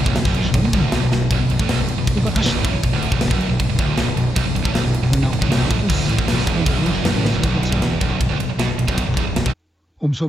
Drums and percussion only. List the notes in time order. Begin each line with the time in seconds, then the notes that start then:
0.06 kick
0.16 snare, crash
0.25 kick
0.34 crash
0.54 kick, crash
0.73 kick, crash
0.92 snare, crash
1.12 snare
1.31 kick, crash
1.50 crash
1.59 kick
1.69 snare, crash
1.88 crash
2.07 kick, crash
2.26 crash
2.36 kick
2.46 snare, crash
2.65 kick, crash
2.83 kick, crash
3.02 crash
3.12 kick
3.21 snare, crash
3.31 kick
3.41 crash
3.60 kick, crash
3.79 kick, crash
3.97 snare, crash
4.17 crash
4.36 kick, crash
4.56 crash
4.65 kick
4.75 snare, crash
4.94 crash
5.13 kick, crash
5.33 crash
5.42 kick
5.52 snare, crash
5.71 kick, crash
5.90 kick, crash
6.09 crash
6.19 kick
6.28 snare, crash
6.47 kick, crash
6.66 kick, crash
6.86 crash
7.05 snare, crash
7.25 snare
7.44 kick, ride
7.63 ride
7.72 kick
7.82 snare, ride
8.01 kick, ride
8.21 kick, ride
8.40 ride
8.59 snare, ride
8.79 ride
8.88 kick
8.98 kick, ride
9.17 kick, ride
9.36 snare, ride
9.46 kick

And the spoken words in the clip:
ist also schon überraschend. Denn auch Pilatus ist von der Unschuld Jesu überzeugt. Umso